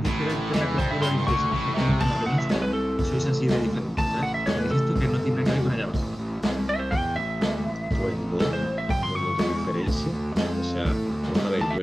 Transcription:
<<
  \new Staff \with { instrumentName = "Lead electric guitar" } { \time 4/4 \key d \major \tempo 4 = 122 r4. c''16 e''16 c'''8 cis'''4. | a''8 fis''16 e''16 cis''16 b'16 a'2 r8 | a''8 fis''16 e''16 cis''16 b'16 a'2 r8 | r4. e''16 c''16 g''8 e''4.~ |
e''8 r8 a'16 c''8 e''16 g''16 c'''16 cis'''4. | r2. r8 a''16 e''16 | }
  \new Staff \with { instrumentName = "Distorted electric guitar" } { \clef bass \time 4/4 \key d \major a,4 e8 g,4 d8 a,8 c8 | r1 | r1 | r1 |
r1 | r1 | }
  \new Staff \with { instrumentName = "Fingered electric bass" } { \clef bass \time 4/4 \key d \major a,,4 e,8 g,,4 d,8 a,,8 c,8 | a,,8 a,,8 c,4 e,8 a,,8 d,8 a,,8 | a,,4 e,8 a,,8 g,,4 e,8 a,,8 | a,,8 a,,8 c,4 e,8 a,,8 d,8 a,,8 |
a,,4 e,8 a,,8 g,,4 e,8 a,,8 | d,8 d,8 f,4 a,8 d,8 g,8 d,8 | }
  \new DrumStaff \with { instrumentName = "Drums" } \drummode { \time 4/4 <hh bd>8 hh8 <hh sn>8 <hh bd>8 hh16 sn16 <hh bd>8 bd8 sn16 bd16 | <cymc bd>4 <hho sn>4 <hho bd>4 <hho sn>4 | <hho bd>4 <hho sn>4 <hho bd>4 <hho sn>4 | <hho bd>4 <hho sn>4 <hho bd>4 <hho sn>4 |
<hho bd>4 <hho sn>4 <hho bd>4 <hho sn>4 | <hho bd>4 <hho sn>4 <hho bd>8. sn16 <hho sn>4 | }
>>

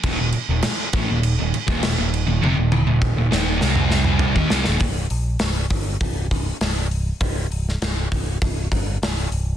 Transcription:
<<
  \new Staff \with { instrumentName = "Distorted electric guitar" } { \clef bass \time 4/4 \key c \dorian \tempo 4 = 100 <ees, bes,>16 <ees, bes,>16 r16 <ees, bes,>16 r8 <a, e>16 <ees, bes,>8 <ees, bes,>16 r16 <ees, bes,>16 <ees, bes,>16 <ees, bes,>8 <ees, bes,>16 | <f, c>16 <ees, bes,>8 <ees, bes,>8 <ees, bes,>16 <ees, bes, ees>8 <c g c'>4~ <c g c'>16 <ees bes>16 <c g>16 <ees, bes,>16 | r1 | r1 | }
  \new Staff \with { instrumentName = "Picked electric bass" } { \clef bass \time 4/4 \key c \dorian ees,,16 ees,,16 r16 ees,,16 r8 a,,16 ees,,8 ees,,16 r16 ees,,16 ees,,16 ees,,8 ees,,16 | f,,16 ees,,8 ees,,8 ees,,16 ees,,8 c,4~ c,16 ees,16 c,16 ees,,16 | c,,8 bes,,8 c,,8 g,,8 c,,4 c,,4 | c,,8 c,,8 c,,8 c,,8 c,,8 g,,8 c,,8 c,,8 | }
  \new DrumStaff \with { instrumentName = "Drums" } \drummode { \time 4/4 <cymc bd>8 cymc8 <cymc sn>8 <cymc bd>8 cymc8 cymc16 <bd sn>16 <cymc sn>8 cymc8 | tommh8 tommh8 bd8 sn8 sn16 toml16 sn16 toml16 tomfh16 bd16 sn16 sn16 | <hho bd>8 hho8 <hho sn>8 <hho bd>8 <hho bd>8 <hho bd>8 <hho sn>8 hho8 | <hho bd>8 hho16 sn16 <hho sn>8 <hho bd>8 <hho bd>8 <hho bd>8 <hho sn>8 hho8 | }
>>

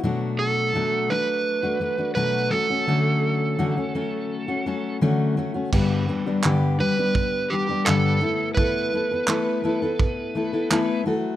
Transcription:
<<
  \new Staff \with { instrumentName = "Electric slide guitar" } { \time 4/4 \key d \lydian \tempo 4 = 84 r8 a'4 b'4. b'8 a'8~ | a'2. r4 | \key g \lydian r4. b'4 g'8 a'4 | b'2.~ b'8 r8 | }
  \new Staff \with { instrumentName = "Steel-string acoustic guitar" } { \time 4/4 \key d \lydian <b, fis a d' fis'>4 <b, fis a d' fis'>8 <fis a d' fis'>8. <a d' fis'>16 <fis a d' fis'>16 <a d' fis'>16 <b, fis a d' fis'>8 <fis a cis' fis'>16 <a cis' fis'>16 | <d fis a cis' fis'>4 <d fis a cis' fis'>16 <a cis' fis'>16 <fis a cis' fis'>8. <a cis' fis'>16 <fis a cis' fis'>8 <d fis a cis' fis'>8 <fis a cis' fis'>16 <a cis' fis'>16 | \key g \lydian <g, d g b d' g'>8 <g b d' g'>16 <g b d' g'>16 <g, d g b d' g'>8 <g b d' g'>16 <g b d' g'>8. <g b d' g'>16 <g b d' g'>16 <g, d g b d' g'>8 <a b e' a'>8 | <a b e' a'>8 <a b e' a'>16 <b e' a'>16 <a b e' a'>8 <a b e' a'>16 <b e' a'>8. <a b e' a'>16 <b e' a'>16 <a b e' a'>8 <fis a fis' a'>8 | }
  \new DrumStaff \with { instrumentName = "Drums" } \drummode { \time 4/4 r4 r4 r4 r4 | r4 r4 r4 r4 | <cymc bd>4 hc4 bd4 hc4 | bd4 hc4 bd4 hc4 | }
>>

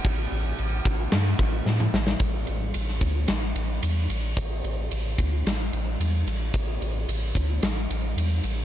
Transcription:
<<
  \new Staff \with { instrumentName = "Sub bass" } { \clef bass \time 4/4 \key c \major \tempo 4 = 111 a,,8 a,,8 a,,8 a,,8 g,8 a,,8 a,8 a,,8 | a,,8 a,,8 a,,8 d,8 a,,8 a,,8 e,8 a,,8 | a,,8 a,,8 a,,8 d,8 a,,8 a,,8 e,8 a,,8 | a,,8 a,,8 a,,8 d,8 a,,8 a,,8 e,8 a,,8 | }
  \new DrumStaff \with { instrumentName = "Drums" } \drummode { \time 4/4 <cymc bd>4 cymc8 bd8 <cymc sn>16 sn16 bd8 sn16 toml16 sn16 sn16 | <bd cymr>8 cymr8 cymr16 sn16 <bd cymr>8 <cymr sn>8 cymr8 cymr8 cymr8 | <bd cymr>8 cymr8 cymr8 <bd cymr>8 <cymr sn>8 cymr8 cymr8 cymr8 | <bd cymr>8 cymr8 cymr8 <bd cymr>8 <cymr sn>8 cymr8 cymr8 cymr8 | }
>>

